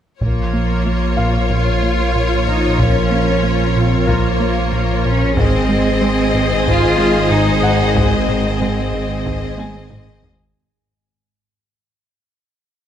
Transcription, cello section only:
0.21 A#3
1.51 F4
2.48 D#4
2.80 C#4
3.77 C4
4.09 A#3
5.05 C#4
5.37 C4
6.67 F4
7.32 D#4
7.96 C4

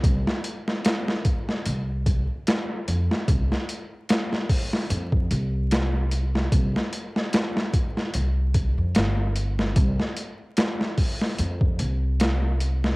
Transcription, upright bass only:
0.04 C2
1.66 C2
2.88 F2
3.28 C2
4.90 F2
5.31 C2
6.52 C2
8.15 C2
8.78 F2
8.96 G1
9.77 C2
11.39 F2
11.80 C2

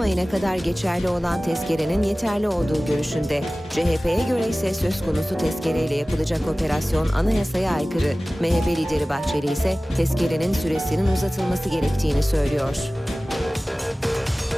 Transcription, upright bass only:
0.03 D2
0.46 F#2
0.57 C#2
0.67 A1
0.99 A1
1.30 G1
1.94 D2
2.57 B1
3.21 E2
3.85 A2
4.17 F#2
4.49 E2
4.81 G2
5.13 F#2
5.45 E2
5.76 B1
6.08 A1
6.40 G1
6.72 F#1
7.04 G1
7.35 B1
7.67 D#2
7.99 F#2
8.31 G#2
8.63 F#2
8.95 F2
9.26 E2
9.57 D2
9.90 C2
10.21 B1
10.53 D#2
10.85 A1
11.18 B1
11.50 E1
11.81 F#1
12.13 G1
12.45 B1
12.77 A1
13.08 A2
13.29 muted upright bass stroke
13.39 D2

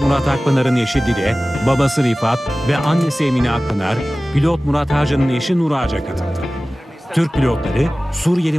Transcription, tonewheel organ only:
0.03 E3 F3 A3 D4
0.94 E3 F3 A3 C4
2.47 E3 F3 A3 D4
3.38 E3 F3 A3 D4
4.90 E3 F3 A3 C4
5.81 E3 F3 A3 D4
7.34 E3 F3 A3 D4

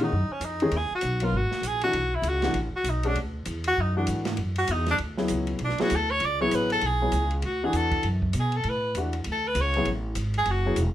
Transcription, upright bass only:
Already playing: A#2
0.12 F#2
0.30 muted upright bass stroke
0.40 F2
0.71 D#2
0.91 muted upright bass stroke
1.03 B1
1.32 G#1
1.51 muted upright bass stroke
1.62 A#1
1.93 B1
2.22 C#2
2.53 A1
2.73 muted upright bass stroke
2.84 B1
3.15 D2
3.46 E2
3.78 F#2
4.08 G#2
4.38 F#2
4.68 E2
4.99 D2
5.30 C#2
5.59 B1
5.79 muted upright bass stroke
5.91 D2
6.21 C#2
6.52 A1
6.82 B1
7.12 C#2
7.43 D2
7.73 E2
8.04 F#2
8.34 B2
8.64 A2
8.95 E2
9.26 D2
9.55 C#2
9.86 A1
10.16 G#1
10.46 F#1
10.76 E1

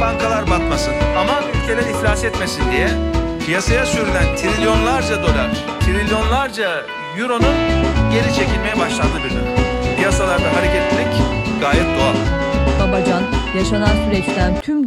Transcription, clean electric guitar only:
0.08 A4
0.20 C#5
0.47 A4
0.61 F#4
0.74 F#4
1.01 B4
1.15 C#5
1.27 D5
1.53 C#5
1.68 B4
1.81 muted clean electric guitar stroke
2.33 D5
2.59 B4
3.14 muted clean electric guitar stroke
3.40 F#4
3.67 G#4
3.93 F#4
4.19 G#4
4.34 A4
4.47 C#5
4.74 B4
4.87 muted clean electric guitar stroke
5.00 G#4
5.27 B4
5.41 C#5
5.54 D5
5.81 C#5
5.94 B4
6.07 C#5
6.62 D5
6.88 B4
7.42 A4
7.70 E5
7.96 B4
8.23 A4
8.50 B4
8.63 A4
8.91 B4
9.19 C#5
9.46 A4
9.58 C#5
9.86 A4
10.12 B4
10.39 C#5
10.66 B4
10.79 C#5
11.06 B4
11.32 A4
11.59 D4
11.72 G#4
11.99 C#5
12.26 B4
12.53 A4
12.80 B4
12.93 A4
13.20 B4
13.47 C#5
13.74 B4
13.87 D5
14.14 A4
14.41 muted clean electric guitar stroke

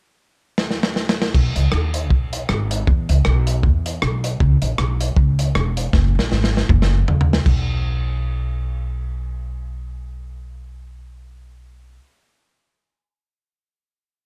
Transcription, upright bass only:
1.35 B1
1.56 C#2
1.73 D#2
2.11 B1
2.50 G#1
2.88 E2
3.10 C#2
3.26 B1
3.64 E2
4.02 B1
4.41 C#2
4.62 A#1
4.79 B1
5.17 C#2
5.55 E1
5.94 F#1
6.15 A#1
6.32 G#1
6.70 F#1
7.08 C#2
7.46 B1

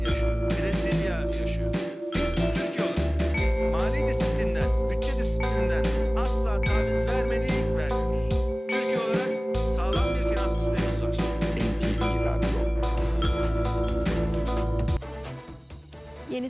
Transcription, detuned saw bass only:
0.09 A1
0.92 A1
2.15 E1
2.37 A1
2.97 D2
3.38 A1
4.20 A1
5.03 A1
6.66 A1
7.49 A1
9.54 A1
9.96 A1
10.79 A1
11.61 A1
13.24 A1
14.07 A1

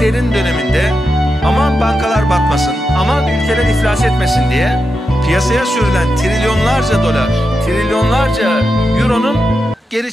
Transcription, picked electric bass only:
Already playing: B1
0.69 C2
1.06 D2
1.43 D2
2.16 C2
2.89 D2
3.63 A1
3.99 B1
4.35 B1
5.08 C2
5.82 B1
6.56 G1
6.92 A1
7.29 A1
8.02 A1
8.61 A2
8.76 A1
8.98 C2
9.13 muted picked electric bass stroke
9.35 A1
9.50 A2

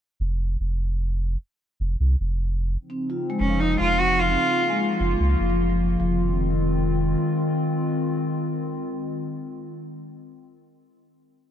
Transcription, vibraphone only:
2.90 C4
3.10 F4
3.30 G#3
3.50 F3
3.70 G#3
3.90 F3
4.10 F3
4.30 C4
4.50 F4
4.70 G#3
4.90 F3
5.10 G#3
5.30 F3
5.50 F3
5.70 F3
5.90 F3
6.00 F3

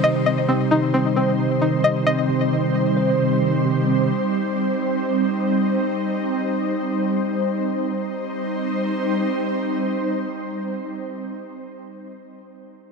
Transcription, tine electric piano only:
Already playing: C3 D#3 G3 C4 C5
0.04 C3
0.26 C4
0.49 C3
0.71 D#3
0.94 G3
1.16 C5
1.39 C3
1.61 D#3
1.84 C3
2.06 C4
2.29 C3
2.52 D#3
2.74 G3
2.97 C5
3.19 C3
3.42 D#3
3.65 C3
3.87 C4

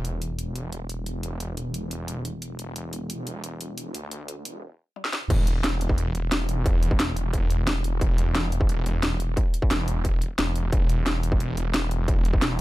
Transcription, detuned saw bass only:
Already playing: E1
0.73 E1
1.23 E1
2.59 E1
3.44 E1
3.95 D2
4.45 E1
5.30 E1
6.15 E1
6.66 E1
8.01 E1
8.86 E1
9.71 E1
10.39 E1
10.56 E1
10.72 E1
11.57 E1
12.08 E1

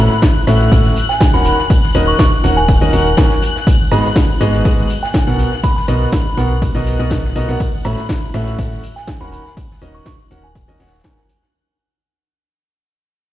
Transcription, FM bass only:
0.47 A1
0.72 A1
1.34 D#1
1.95 D#1
2.44 D#1
2.81 D#1
2.93 D#1
3.18 D#1
3.91 G#1
4.41 G#1
4.65 G#1
5.27 B1
5.88 B1
6.37 B1
6.75 B1
6.99 B1
7.36 B1
7.49 B1
7.85 A1
8.34 A1
8.59 A1
9.21 D#1
9.82 D#1
10.31 D#1
10.68 D#1
10.80 D#1
11.05 D#1

